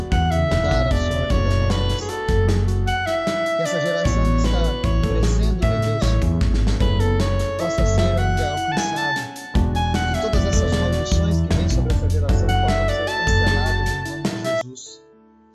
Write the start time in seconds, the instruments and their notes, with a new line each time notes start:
Already playing: grand piano B3 D4 F#4 G#4, tine electric piano F#4
0.12 fretless electric bass E2, soprano saxophone F#5, kick, closed hi-hat
0.31 tine electric piano E4, soprano saxophone E5, closed hi-hat
0.51 fretless electric bass E1, tine electric piano E4, snare, closed hi-hat
0.71 fretless electric bass B1, kick, snare, closed hi-hat
0.90 fretless electric bass E1, grand piano B3 D4 F#4 G#4, tine electric piano D4, soprano saxophone D5, kick, closed hi-hat
1.11 closed hi-hat
1.29 fretless electric bass F#1, grand piano A3 D4 E4 F#4, tine electric piano D4, soprano saxophone C#5, kick, closed hi-hat
1.50 tine electric piano C#4, snare, closed hi-hat
1.69 tine electric piano D4, soprano saxophone B4, snare, closed hi-hat
1.90 snare, closed hi-hat
2.01 soprano saxophone G#4
2.09 tine electric piano F#4, soprano saxophone A4, closed hi-hat
2.28 fretless electric bass F#1, tine electric piano A4, kick, snare, closed hi-hat
2.48 tine electric piano G#4, snare, closed hi-hat
2.67 tine electric piano F#4, closed hi-hat
2.87 soprano saxophone F#5, closed hi-hat
3.06 tine electric piano E4, soprano saxophone E5, snare, closed hi-hat
3.27 tine electric piano E4, snare, closed hi-hat
3.46 closed hi-hat
3.65 tine electric piano D4, soprano saxophone D5, closed hi-hat
3.86 closed hi-hat
4.05 fretless electric bass A1, grand piano B3 C#4 E4 F#4, tine electric piano C#4, soprano saxophone C#5, kick, closed hi-hat
4.25 tine electric piano B3, closed hi-hat
4.44 tine electric piano C#4, soprano saxophone B4, snare, closed hi-hat
4.64 closed hi-hat
4.84 fretless electric bass A1, tine electric piano E4, soprano saxophone C#5, kick, closed hi-hat
5.03 fretless electric bass A1, tine electric piano A4, kick, closed hi-hat
5.23 tine electric piano G#4, snare, closed hi-hat
5.43 tine electric piano F#4, closed hi-hat
5.62 fretless electric bass A2, soprano saxophone E5, kick, closed hi-hat
5.82 tine electric piano E4, snare, closed hi-hat
6.02 fretless electric bass A1, tine electric piano E4, soprano saxophone C#5, snare, closed hi-hat
6.20 fretless electric bass E2, grand piano B3 C#4 E4 G#4, kick, closed hi-hat
6.41 fretless electric bass G#1, tine electric piano C#4, kick, snare
6.54 snare
6.67 snare
6.79 fretless electric bass F#1, grand piano A3 C#4 E4 G#4, tine electric piano C#4, soprano saxophone B4, kick, closed hi-hat
7.00 tine electric piano B3, soprano saxophone A4, closed hi-hat
7.20 tine electric piano C#4, soprano saxophone C#5, snare, closed hi-hat
7.39 snare, closed hi-hat
7.59 tine electric piano E4, soprano saxophone E5, closed hi-hat
7.78 fretless electric bass F#1, tine electric piano A4, kick, snare, closed hi-hat
7.98 tine electric piano G#4, soprano saxophone E5, snare, closed hi-hat
8.17 tine electric piano F#4, soprano saxophone F#5, closed hi-hat
8.37 snare, closed hi-hat
8.57 tine electric piano E4, closed hi-hat
8.72 soprano saxophone A5
8.77 tine electric piano E4, soprano saxophone G#5, snare, closed hi-hat
8.96 soprano saxophone A5, closed hi-hat
9.16 tine electric piano C#4, snare, closed hi-hat
9.36 closed hi-hat
9.54 fretless electric bass E1, grand piano G#3 B3 D4 F#4, tine electric piano D4, kick, closed hi-hat
9.75 tine electric piano C#4, soprano saxophone G#5, closed hi-hat
9.94 tine electric piano D4, soprano saxophone F#5, snare, closed hi-hat
10.14 soprano saxophone E5, snare, closed hi-hat
10.33 fretless electric bass E1, tine electric piano E4, soprano saxophone D5, kick, closed hi-hat
10.53 fretless electric bass E1, tine electric piano A4, kick, snare, closed hi-hat
10.72 tine electric piano G#4, snare, closed hi-hat
10.92 tine electric piano F#4, snare, closed hi-hat
11.12 fretless electric bass E2, kick, closed hi-hat
11.31 tine electric piano E4, closed hi-hat
11.51 fretless electric bass E1, tine electric piano E4, snare, closed hi-hat
11.70 fretless electric bass B1, kick, closed hi-hat
11.90 fretless electric bass F1, tine electric piano D4, kick, snare, closed hi-hat
12.10 closed hi-hat
12.28 fretless electric bass F#1, grand piano A3 C#4 E4 F#4, tine electric piano D4, kick, closed hi-hat
12.48 tine electric piano C#4, soprano saxophone F#5, closed hi-hat
12.68 tine electric piano D4, soprano saxophone E5, snare, closed hi-hat
12.88 soprano saxophone D5, closed hi-hat
13.07 tine electric piano F#4, soprano saxophone A5, closed hi-hat
13.27 fretless electric bass F#1, tine electric piano A4, kick, closed hi-hat
13.47 tine electric piano G#4, snare, closed hi-hat
13.66 tine electric piano F#4, snare, closed hi-hat
13.86 snare, closed hi-hat
14.05 tine electric piano E4, closed hi-hat
14.25 tine electric piano E4, snare, closed hi-hat
14.45 soprano saxophone E5, snare, closed hi-hat